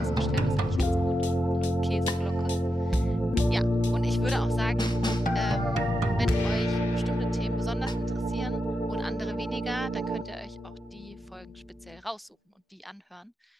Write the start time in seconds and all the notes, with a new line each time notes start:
Already playing: D2 A#2 D3 A#3 C4 D4 F4 A4 D5
0.17 mid tom
0.37 G1, mid tom
0.59 floor tom
0.76 F1 F3 A3 C4 F4 G4, kick, closed hi-hat
0.80 G#4 F5
0.86 A4
1.23 closed hi-hat
1.63 closed hi-hat
2.06 cross-stick, closed hi-hat
2.49 closed hi-hat
2.93 A1, kick, closed hi-hat
3.33 A#1 A#2 F3 A#3 F4, kick, closed hi-hat
3.38 D4 A4 D5
3.83 closed hi-hat
4.28 closed hi-hat
4.79 snare
5.03 snare
5.26 F5 G5, high tom
5.51 D5 F5, mid tom
5.75 A1 A#4 D5 F5 A#5, mid tom
6.01 G4 A#4, floor tom
6.21 A#3
6.25 A#1 F4, kick, crash
6.29 F3 A#3 D4 A4
6.34 D5
7.87 cross-stick